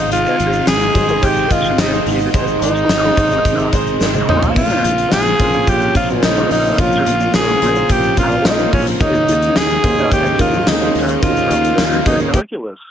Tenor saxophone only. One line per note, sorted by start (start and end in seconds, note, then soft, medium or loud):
0.00 0.10 D#4 medium
0.12 0.64 F4 loud
0.68 1.26 G#4 loud
1.24 1.53 G4 loud
1.52 1.79 F4 medium
1.80 2.05 D#4 medium
2.63 3.97 D#4 loud
4.30 4.42 D#4 loud
4.58 5.09 F4 loud
5.13 5.70 G#4 loud
5.69 5.96 G4 loud
5.97 6.09 F4 loud
6.24 6.50 D#4 loud
6.52 6.82 D#4 loud
6.80 7.35 F4 loud
7.36 7.93 G#4 loud
7.92 8.18 G4 loud
8.19 8.48 F4 loud
8.47 8.74 D#4 medium
8.74 8.87 C#4 medium
9.02 9.59 D#4 loud
9.58 10.12 G#4 loud
10.13 10.38 G4 loud
10.41 10.70 F4 medium
10.69 10.96 D#4 medium
11.24 12.03 F4 loud
12.08 12.20 D#4 medium
12.36 12.42 G#4 loud